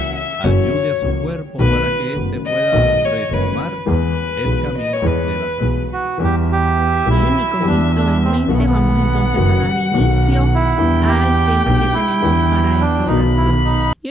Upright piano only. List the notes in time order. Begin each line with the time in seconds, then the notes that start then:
Already playing: C#2 C#3 E3 A#3 C#4 F#4
0.44 F#2 E3 F#3 A#3 C#4 F#4
1.01 C#2 C#3 E3 A#3 C#4 F#4
1.58 B1 B2 D#3 A3 B3 F#4
2.16 F#1 F#2 D#3 A3 B3 F#4
2.72 B1 B2 D#3 A3 B3 F#4
3.29 F#1 F#2 D#3 A3 B3 F#4
3.85 E2 E3 G#3 B3 G#4
4.44 B1 B2 E3 G#3 B3 G#4
5.02 E2 E3 G#3 B3 G#4
5.60 B1 B2 E3 G#3 B3 G#4
6.18 E2 E3 G3 B3 G4
7.05 B1 B2 E3 G3 B3 G4
7.61 E2 E3 G3 B3 G4
8.46 B1 B2 D#3 F#3 B3 F#4
9.35 F#1 F#2 D#3 F#3 B3 F#4
9.91 B1 B2 D#3 F#3 B3 F#4
10.76 E2 D3 E3 G3 B3 E4
11.65 B1 B2 D3 G3 B3 E4
12.21 E2 D3 E3 G3 B3 E4
13.07 B1 B2 D#3 F#3 B3
13.11 F#4